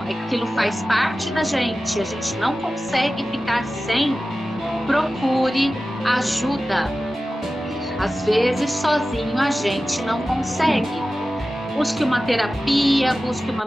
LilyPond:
<<
  \new Staff \with { instrumentName = "Lead electric guitar" } { \time 4/4 \key a \mixolydian \tempo 4 = 106 a''4. g''8 dis''8 e''8 dis''8 cis''8~ | cis''2.~ cis''8 r8 | r2 r8 c''8 cis''16. b'32 c''8 | d''8 e''8 d''8 dis''8 e''8 fis''8 e''8 dis''8 |
d''4. e''8 fis''8 e''8 fis''8 e''8~ | e''2.~ e''8 r8 | }
  \new Staff \with { instrumentName = "Overdriven electric guitar" } { \clef bass \time 4/4 \key a \mixolydian <a, e>8 <a, e>8 <a, fis>8 <a, fis>8 <a, g>8 <a, g>8 <a, fis>8 <a, fis>8 | <a, e>8 <a, e>8 <a, fis>8 <a, fis>8 <a, g>8 <a, g>8 <a, fis>8 <a, fis>8 | <a, e>8 <a, e>8 <a, fis>8 <a, fis>8 <a, g>8 <a, g>8 <a, fis>8 <a, fis>8 | <d a>8 <d a>8 <d b>8 <d b>8 <d c'>8 <d c'>8 <d b>8 <d b>8 |
<d a>8 <d a>8 <d b>8 <d b>8 <d c'>8 <d c'>8 <d b>8 <d b>8 | <a, e>8 <a, e>8 <a, fis>8 <a, fis>8 <a, g>8 <a, g>8 <a, fis>8 <a, fis>8 | }
  \new Staff \with { instrumentName = "Picked electric bass" } { \clef bass \time 4/4 \key a \mixolydian a,4 g,4 fis,4 e,4 | a,,8 r8 b,,4 cis,4 a,,4 | cis,4 b,,8 r8 a,,4 cis,4 | d,8 r8 e,4 fis,4 g,4 |
a,4 f,4 fis,4 g,4 | a,4 a,,4 cis,4 fis,,4 | }
  \new DrumStaff \with { instrumentName = "Drums" } \drummode { \time 4/4 r4 r4 r4 r4 | r4 r4 r4 r4 | r4 r4 r4 r4 | <hh bd>8 hh8 <hh sn>8 hh8 <hh bd>8 hh8 <hh sn>8 hh8 |
<hh bd>8 hh8 <hh sn>8 hh8 <hh bd>8 hh8 <hh sn>8 hh8 | <hh bd>8 hh8 <hh sn>8 hh8 <hh bd>8 hh8 <hh sn>8 hh8 | }
>>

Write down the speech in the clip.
aquilo faz parte da gente, a gente não consegue ficar sem, procure ajuda. Às vezes, sozinho a gente não consegue. Busque uma terapia, busque uma